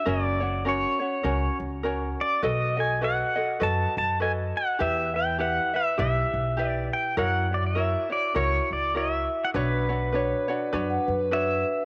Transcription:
0.05 0.83 F#1 medium
0.05 0.41 C#4 medium
0.05 0.41 F#4 medium
0.05 0.41 A#4 medium
0.05 0.39 C#5 medium
0.05 0.68 D5 medium
0.40 0.64 C#4 soft
0.40 0.65 F#4 soft
0.40 0.65 C#5 soft
0.65 1.00 C#4 medium
0.65 1.00 F#4 medium
0.65 1.00 A#4 medium
0.65 0.98 C#5 medium
0.65 1.57 C#5 medium
0.99 1.23 C#4 soft
0.99 1.23 F#4 soft
0.99 1.24 C#5 medium
1.23 1.47 C#2 medium
1.23 1.83 C#4 medium
1.23 1.84 F#4 medium
1.23 1.82 A#4 medium
1.23 1.84 C#5 medium
1.60 2.14 C#2 medium
1.83 2.42 C#4 medium
1.83 2.43 F#4 medium
1.83 2.42 A#4 medium
1.83 2.43 C#5 medium
2.21 2.43 D5 medium
2.42 3.20 B1 medium
2.42 2.78 F#4 medium
2.42 2.77 A4 medium
2.42 2.78 B4 medium
2.42 2.76 D#5 medium
2.42 2.80 D#5 medium
2.77 3.01 F#4 soft
2.77 3.01 A4 soft
2.77 3.02 D#5 soft
2.77 3.04 G#5 medium
3.01 3.36 F#4 medium
3.01 3.36 A4 medium
3.01 3.37 B4 medium
3.01 3.35 D#5 medium
3.01 3.63 F#5 loud
3.36 3.59 F#4 soft
3.36 3.60 A4 soft
3.36 3.60 D#5 soft
3.60 3.84 F#2 medium
3.60 4.19 F#4 medium
3.60 4.20 A4 medium
3.60 4.20 B4 medium
3.60 4.21 D#5 medium
3.60 3.97 A5 medium
3.97 4.51 F#2 medium
3.97 4.22 A5 medium
4.20 4.79 F#4 medium
4.20 4.80 A4 medium
4.20 4.79 B4 medium
4.20 4.80 D#5 medium
4.20 4.31 G#5 loud
4.57 4.82 F#5 medium
4.79 5.57 E2 medium
4.79 5.15 E4 medium
4.79 5.14 G4 medium
4.79 5.14 B4 medium
4.79 5.13 E5 medium
4.79 5.16 E5 medium
5.14 5.38 E4 soft
5.14 5.39 B4 soft
5.14 5.39 E5 soft
5.14 5.40 G5 medium
5.38 5.74 E4 medium
5.38 5.74 G4 medium
5.38 5.73 B4 medium
5.38 5.72 E5 medium
5.38 5.76 F#5 medium
5.74 5.97 E4 soft
5.74 5.97 B4 soft
5.74 5.98 E5 soft
5.74 5.99 E5 medium
5.97 6.21 B1 loud
5.97 6.58 E4 medium
5.97 6.56 G4 medium
5.97 6.56 B4 medium
5.97 6.59 E5 medium
5.97 6.69 E5 medium
6.33 6.88 B1 medium
6.57 7.17 E4 medium
6.57 7.16 G4 medium
6.57 7.18 B4 medium
6.57 7.18 E5 medium
6.69 6.93 D5 medium
6.93 7.18 G5 medium
7.17 7.94 F#2 medium
7.17 7.51 E4 medium
7.17 7.52 F#4 medium
7.17 7.50 A#4 medium
7.17 7.50 C#5 medium
7.17 7.54 F#5 medium
7.51 7.75 E4 soft
7.51 7.74 F#4 soft
7.51 7.75 C#5 soft
7.51 7.66 D5 medium
7.67 8.12 E5 medium
7.75 8.10 E4 medium
7.75 8.11 F#4 medium
7.75 8.09 A#4 medium
7.75 8.09 C#5 medium
8.10 8.34 E4 soft
8.10 8.34 F#4 soft
8.10 8.34 C#5 medium
8.10 8.37 D5 medium
8.34 8.58 C#2 medium
8.34 8.95 E4 medium
8.34 8.95 F#4 medium
8.34 8.93 A#4 medium
8.34 8.96 C#5 medium
8.34 8.72 C#5 medium
8.71 9.25 C#2 medium
8.71 8.97 D5 medium
8.95 9.54 E4 medium
8.95 9.54 F#4 medium
8.95 9.54 A#4 medium
8.95 9.55 C#5 medium
8.95 9.45 E5 medium
9.45 9.49 F#5 medium
9.54 10.31 B1 medium
9.54 9.89 D4 medium
9.54 9.88 F#4 medium
9.54 9.89 B4 medium
9.54 11.29 B4 medium
9.54 9.88 C#5 medium
9.89 10.13 D4 soft
9.89 10.13 F#4 soft
9.89 10.13 C#5 soft
10.12 10.48 D4 medium
10.12 10.48 F#4 medium
10.12 10.48 B4 medium
10.12 10.46 C#5 medium
10.12 10.47 C#5 medium
10.48 10.72 D4 soft
10.48 10.72 F#4 medium
10.48 10.73 C#5 medium
10.48 10.91 D5 medium
10.73 10.96 F#2 medium
10.73 11.32 D4 medium
10.73 11.32 F#4 medium
10.73 11.30 B4 medium
10.73 11.33 C#5 medium
10.90 11.08 F#5 medium
11.07 11.62 F#2 medium
11.07 11.85 B4 medium
11.31 11.85 D4 medium
11.31 11.85 F#4 medium
11.31 11.85 B4 medium
11.31 11.85 C#5 medium
11.31 11.85 E5 loud

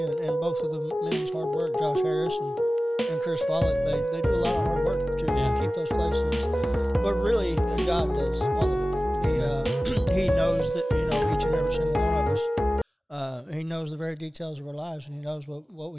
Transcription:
0.07 0.24 A#4 medium
0.07 closed hi-hat medium
0.13 closed hi-hat medium
0.18 closed hi-hat medium
0.23 closed hi-hat medium
0.28 0.58 B4 loud
0.28 closed hi-hat medium
0.60 0.89 A#4 medium
0.60 closed hi-hat medium
0.90 1.07 G#4 medium
0.90 closed hi-hat medium
1.11 1.41 F#4 medium
1.11 snare loud
1.32 closed hi-hat medium
1.43 1.51 G#4 medium
1.53 1.69 A#4 medium
1.53 closed hi-hat medium
1.60 closed hi-hat medium
1.67 closed hi-hat medium
1.74 1.90 G#4 medium
1.74 closed hi-hat medium
1.95 2.24 F#4 loud
1.95 closed hi-hat medium
2.26 2.56 G#4 medium
2.26 closed hi-hat medium
2.57 2.97 A#4 medium
2.57 closed hi-hat medium
2.78 closed hi-hat medium
2.99 3.38 B4 medium
2.99 snare loud
3.10 closed hi-hat medium
3.41 3.57 C#5 medium
3.41 closed hi-hat medium
3.41 open hi-hat medium
3.48 closed hi-hat medium
3.55 closed hi-hat medium
3.62 3.94 D#1 loud
3.62 3.91 C#5 loud
3.62 kick loud
3.62 closed hi-hat medium
3.69 closed hi-hat medium
3.75 closed hi-hat medium
3.93 4.03 C#1 loud
3.93 4.22 B4 medium
3.93 closed hi-hat medium
4.24 4.57 D#1 loud
4.24 4.40 A#4 medium
4.24 kick loud
4.24 closed hi-hat medium
4.45 4.74 G#4 medium
4.45 snare loud
4.55 4.65 A#2 loud
4.66 5.26 F#1 loud
4.66 closed hi-hat medium
4.76 4.84 A#4 medium
4.87 5.03 B4 medium
4.87 closed hi-hat medium
4.93 closed hi-hat medium
5.00 closed hi-hat medium
5.07 5.24 A#4 medium
5.07 closed hi-hat medium
5.28 5.61 C#2 loud
5.28 5.58 G#4 loud
5.28 kick loud
5.28 closed hi-hat medium
5.59 5.69 G#2 loud
5.59 5.89 A#4 medium
5.59 closed hi-hat medium
5.90 6.44 C#2 loud
5.90 6.07 G#4 medium
5.90 kick loud
5.90 closed hi-hat medium
6.11 6.41 A#4 medium
6.11 closed hi-hat medium
6.32 snare loud
6.43 6.63 D#2 loud
6.43 6.51 G#4 medium
6.43 closed hi-hat medium
6.53 6.70 B4 medium
6.64 6.74 C#2 loud
6.64 kick loud
6.74 6.94 C#2 loud
6.74 6.90 A#4 medium
6.74 closed hi-hat medium
6.79 closed hi-hat medium
6.84 closed hi-hat medium
6.90 closed hi-hat medium
6.95 7.55 A#1 loud
6.95 7.24 B4 loud
6.95 kick loud
6.95 closed hi-hat medium
7.26 7.56 A#4 medium
7.26 closed hi-hat medium
7.57 7.97 A#1 loud
7.57 7.74 G#4 medium
7.57 kick loud
7.57 closed hi-hat medium
7.78 8.08 F#4 medium
7.78 snare loud
7.99 8.42 A#1 loud
7.99 closed hi-hat medium
8.10 8.18 G#4 medium
8.20 8.36 A#4 medium
8.20 closed hi-hat medium
8.27 closed hi-hat medium
8.34 closed hi-hat medium
8.41 8.53 C#3 loud
8.41 8.57 G#4 medium
8.41 closed hi-hat medium
8.51 8.61 A#1 loud
8.61 9.05 F#1 loud
8.61 8.91 F#4 loud
8.61 kick loud
8.61 closed hi-hat medium
8.93 9.22 G#4 medium
8.93 closed hi-hat medium
9.03 9.15 C#2 loud
9.14 9.24 F#1 loud
9.24 9.67 F1 loud
9.24 9.63 A#4 medium
9.24 kick loud
9.24 closed hi-hat medium
9.45 closed hi-hat medium
9.66 9.83 C#3 medium
9.66 10.05 B4 medium
9.66 snare loud
9.76 closed hi-hat medium
9.81 9.96 F1 loud
9.97 10.07 F#1 loud
9.97 kick loud
10.07 10.27 F#1 loud
10.07 10.24 C#5 medium
10.07 kick loud
10.07 closed hi-hat medium
10.07 open hi-hat medium
10.14 closed hi-hat medium
10.21 closed hi-hat medium
10.28 10.61 D#1 loud
10.28 10.58 C#5 loud
10.28 kick loud
10.28 closed hi-hat medium
10.28 crash loud
10.35 closed hi-hat medium
10.42 closed hi-hat medium
10.59 10.69 C#1 loud
10.59 10.89 B4 medium
10.59 closed hi-hat medium
10.90 11.23 D#1 loud
10.90 11.07 A#4 medium
10.90 kick loud
10.90 closed hi-hat medium
11.12 11.41 G#4 medium
11.12 snare loud
11.22 11.32 A#2 loud
11.22 cross-stick loud
11.32 11.92 F#1 loud
11.32 closed hi-hat medium
11.43 11.51 A#4 medium
11.53 11.69 B4 medium
11.53 closed hi-hat medium
11.60 closed hi-hat medium
11.67 closed hi-hat medium
11.74 11.90 A#4 medium
11.74 closed hi-hat medium
11.95 12.28 C#2 loud
11.95 12.24 G#4 loud
11.95 kick loud
11.95 closed hi-hat medium
12.26 12.36 G#2 loud
12.26 12.56 A#4 medium
12.26 closed hi-hat medium
12.57 12.82 C#2 loud
12.57 12.74 G#4 medium
12.57 kick loud
12.57 closed hi-hat medium
12.78 12.82 A#4 medium
12.78 closed hi-hat medium

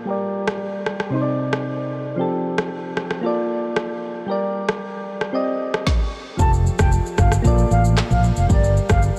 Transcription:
0.05 1.10 G3 medium
0.05 1.10 G4 medium
0.05 1.11 A#4 medium
0.10 1.12 D5 medium
0.48 cross-stick loud
0.86 cross-stick medium
1.00 cross-stick medium
1.10 2.15 C3 medium
1.10 2.16 C4 medium
1.10 2.16 D#4 medium
1.15 1.21 C5 medium
1.22 2.20 D5 medium
1.53 cross-stick loud
2.16 3.20 F3 medium
2.16 3.21 C4 medium
2.16 3.22 G4 medium
2.21 3.23 A4 medium
2.58 cross-stick loud
2.97 cross-stick medium
3.11 cross-stick medium
3.21 4.25 A#3 medium
3.21 4.26 F4 medium
3.21 4.27 A4 medium
3.26 4.28 D5 medium
3.76 cross-stick loud
4.26 5.31 G3 medium
4.26 5.31 G4 medium
4.26 5.32 A#4 medium
4.31 5.33 D5 medium
4.69 cross-stick loud
5.21 cross-stick medium
5.33 5.86 C4 medium
5.33 5.86 G4 medium
5.33 5.87 D5 medium
5.33 5.87 D#5 medium
5.74 cross-stick loud
5.87 kick loud
5.87 snare medium
6.37 6.68 F1 loud
6.37 7.41 F3 medium
6.37 7.42 F4 medium
6.37 7.43 G4 medium
6.37 6.51 A5 loud
6.37 kick loud
6.37 shaker medium
6.42 7.44 A4 medium
6.53 shaker medium
6.66 shaker medium
6.79 6.98 F1 medium
6.79 6.90 G5 medium
6.79 kick medium
6.79 cross-stick loud
6.79 shaker medium
6.92 shaker medium
7.06 shaker medium
7.18 7.37 G1 loud
7.18 7.30 F5 medium
7.18 kick medium
7.18 cross-stick loud
7.18 mid tom medium
7.18 shaker medium
7.32 cross-stick medium
7.32 shaker loud
7.42 7.63 A#1 loud
7.42 8.47 A#3 medium
7.42 8.47 F4 medium
7.42 8.48 A4 medium
7.42 kick medium
7.42 shaker medium
7.47 8.49 D5 medium
7.58 shaker soft
7.71 7.99 A1 medium
7.71 7.83 F5 medium
7.71 shaker medium
7.85 shaker loud
7.97 cross-stick loud
7.97 clap loud
7.97 shaker medium
8.10 8.30 A#1 loud
8.10 8.22 F5 medium
8.10 mid tom loud
8.10 shaker medium
8.24 shaker medium
8.36 8.46 F1 medium
8.36 8.48 F5 medium
8.36 shaker medium
8.47 8.78 G1 loud
8.47 9.18 G3 medium
8.47 9.18 G4 medium
8.47 9.18 A#4 medium
8.47 8.72 D5 medium
8.47 kick loud
8.47 shaker medium
8.52 9.18 D5 medium
8.64 shaker medium
8.77 shaker medium
8.89 9.08 G1 loud
8.89 9.01 F5 medium
8.89 kick loud
8.89 cross-stick loud
8.89 shaker loud
9.02 shaker medium

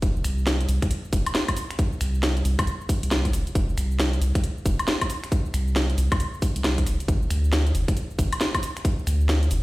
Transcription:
0.02 0.22 F1 loud
0.02 kick loud
0.02 closed hi-hat medium
0.02 shaker soft
0.16 shaker soft
0.24 0.66 C2 medium
0.24 finger snap medium
0.24 open hi-hat loud
0.24 shaker medium
0.38 shaker soft
0.47 snare loud
0.47 shaker soft
0.61 closed hi-hat soft
0.61 shaker soft
0.69 0.80 C2 loud
0.69 open hi-hat loud
0.69 shaker medium
0.82 finger snap medium
0.82 kick loud
0.82 closed hi-hat medium
0.82 shaker soft
0.91 closed hi-hat medium
0.91 shaker soft
1.05 shaker soft
1.13 1.24 F1 loud
1.13 kick loud
1.13 open hi-hat loud
1.13 shaker medium
1.26 closed hi-hat medium
1.26 high woodblock medium
1.26 shaker soft
1.35 snare loud
1.35 shaker soft
1.48 kick medium
1.48 closed hi-hat medium
1.48 high woodblock medium
1.48 shaker soft
1.57 open hi-hat loud
1.57 shaker medium
1.71 finger snap medium
1.71 closed hi-hat soft
1.71 shaker soft
1.79 kick loud
1.79 closed hi-hat medium
1.79 shaker soft
1.93 shaker soft
2.01 2.43 C2 medium
2.01 finger snap medium
2.01 open hi-hat loud
2.01 shaker medium
2.15 shaker soft
2.23 snare loud
2.23 shaker soft
2.37 closed hi-hat soft
2.37 shaker soft
2.45 2.56 C2 loud
2.45 open hi-hat loud
2.45 shaker medium
2.59 finger snap medium
2.59 kick loud
2.59 closed hi-hat medium
2.59 high woodblock medium
2.59 shaker soft
2.67 closed hi-hat medium
2.67 shaker soft
2.81 shaker soft
2.89 kick loud
2.89 open hi-hat loud
2.89 shaker medium
3.03 3.35 C2 loud
3.03 closed hi-hat medium
3.03 shaker soft
3.11 snare loud
3.11 shaker soft
3.25 kick medium
3.25 closed hi-hat medium
3.25 shaker soft
3.33 3.45 F1 medium
3.33 finger snap soft
3.33 open hi-hat loud
3.33 shaker medium
3.47 closed hi-hat soft
3.47 shaker soft
3.55 3.74 F1 loud
3.55 kick loud
3.55 closed hi-hat medium
3.55 shaker soft
3.69 shaker soft
3.77 4.19 C2 medium
3.77 finger snap medium
3.77 open hi-hat loud
3.77 shaker medium
3.91 shaker soft
4.00 snare loud
4.00 shaker soft
4.13 closed hi-hat soft
4.13 shaker soft
4.21 4.33 C2 loud
4.21 open hi-hat loud
4.21 shaker medium
4.35 finger snap medium
4.35 kick loud
4.35 closed hi-hat medium
4.35 shaker soft
4.44 closed hi-hat medium
4.44 shaker soft
4.57 shaker soft
4.65 4.77 F1 loud
4.65 kick loud
4.65 open hi-hat loud
4.65 shaker medium
4.79 closed hi-hat medium
4.79 high woodblock medium
4.79 shaker soft
4.88 snare loud
4.88 shaker soft
5.01 kick medium
5.01 closed hi-hat medium
5.01 high woodblock medium
5.01 shaker soft
5.10 open hi-hat loud
5.10 shaker medium
5.24 finger snap medium
5.24 closed hi-hat soft
5.24 shaker soft
5.32 kick loud
5.32 closed hi-hat medium
5.32 shaker soft
5.46 shaker soft
5.54 5.96 C2 medium
5.54 finger snap medium
5.54 open hi-hat loud
5.54 shaker medium
5.68 shaker soft
5.76 snare loud
5.76 shaker soft
5.90 closed hi-hat soft
5.90 shaker soft
5.98 6.09 C2 loud
5.98 open hi-hat loud
5.98 shaker medium
6.12 finger snap medium
6.12 kick loud
6.12 closed hi-hat medium
6.12 high woodblock medium
6.12 shaker soft
6.20 closed hi-hat medium
6.20 shaker soft
6.34 shaker soft
6.42 kick loud
6.42 open hi-hat loud
6.42 shaker medium
6.56 6.88 C2 loud
6.56 closed hi-hat medium
6.56 shaker soft
6.64 snare loud
6.64 shaker soft
6.78 kick medium
6.78 closed hi-hat soft
6.78 shaker soft
6.86 6.97 F1 medium
6.86 finger snap soft
6.86 open hi-hat loud
6.86 shaker medium
7.00 closed hi-hat soft
7.00 shaker soft
7.08 7.27 G1 loud
7.08 kick loud
7.08 closed hi-hat medium
7.08 shaker soft
7.22 shaker soft
7.30 7.72 D2 medium
7.30 finger snap medium
7.30 open hi-hat loud
7.30 shaker medium
7.44 shaker soft
7.53 snare loud
7.53 shaker soft
7.67 closed hi-hat soft
7.67 shaker soft
7.74 7.86 F1 loud
7.74 open hi-hat loud
7.74 shaker medium
7.88 finger snap medium
7.88 kick loud
7.88 closed hi-hat medium
7.88 shaker soft
7.97 closed hi-hat medium
7.97 shaker soft
8.10 shaker soft
8.19 8.30 G1 loud
8.19 kick loud
8.19 open hi-hat loud
8.19 shaker medium
8.33 closed hi-hat medium
8.33 high woodblock medium
8.33 shaker soft
8.41 snare loud
8.41 shaker soft
8.54 kick medium
8.54 closed hi-hat medium
8.54 high woodblock medium
8.54 shaker soft
8.63 open hi-hat loud
8.63 shaker medium
8.77 finger snap medium
8.77 closed hi-hat soft
8.77 shaker soft
8.85 kick loud
8.85 closed hi-hat medium
8.85 shaker soft
8.99 shaker soft
9.07 9.49 D2 medium
9.07 finger snap medium
9.07 open hi-hat loud
9.07 shaker medium
9.21 shaker soft
9.29 snare loud
9.29 shaker soft
9.43 closed hi-hat soft
9.43 shaker soft
9.51 9.62 F1 loud
9.51 open hi-hat loud
9.51 shaker medium

